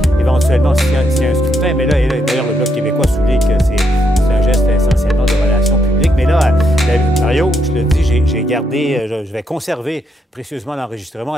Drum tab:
HH |x-x-x-x-x---x-x-|x-x-x-x-x---x-x-|x-x-x-x-x-------|
CP |----x-------x---|----x-------x---|----x-----------|
SD |-----------r----|-----------r----|---r------------|
BD |o---------o-----|o--o------o-----|o---------o-----|